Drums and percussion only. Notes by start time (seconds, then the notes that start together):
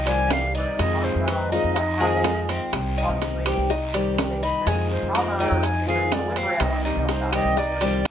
0.06 high timbale, maracas
0.30 high bongo, low bongo, high timbale, low timbale, short guiro, claves, maracas
0.55 short guiro, maracas
0.79 high bongo, high timbale, long guiro, maracas
1.03 high bongo, maracas
1.27 high bongo, high timbale, low timbale, short guiro, claves, maracas
1.52 short guiro, maracas
1.76 high bongo, high timbale, long guiro, maracas
2.00 high bongo, maracas
2.24 high bongo, low bongo, high timbale, low timbale, short guiro, claves, maracas
2.49 high bongo, high timbale, short guiro, maracas
2.73 high bongo, high timbale, long guiro, claves, maracas
2.97 maracas
3.21 high bongo, high timbale, low timbale, short guiro, maracas
3.46 high timbale, short guiro, claves, maracas
3.70 high bongo, long guiro, maracas
3.94 high timbale, maracas
4.18 high bongo, low bongo, high timbale, low timbale, short guiro, claves, maracas
4.43 short guiro, maracas
4.67 high bongo, high timbale, long guiro, maracas
4.91 high bongo, maracas
5.15 high bongo, high timbale, low timbale, short guiro, claves, maracas
5.39 short guiro, maracas
5.63 high bongo, high timbale, long guiro, maracas
5.87 high bongo, maracas
6.12 high bongo, low bongo, high timbale, low timbale, short guiro, claves, maracas
6.36 high bongo, high timbale, short guiro, maracas
6.60 high bongo, high timbale, long guiro, claves, maracas
6.85 maracas
7.08 high bongo, high timbale, low timbale, short guiro, maracas
7.33 high timbale, short guiro, claves, maracas
7.57 high bongo, long guiro, maracas
7.81 high timbale, maracas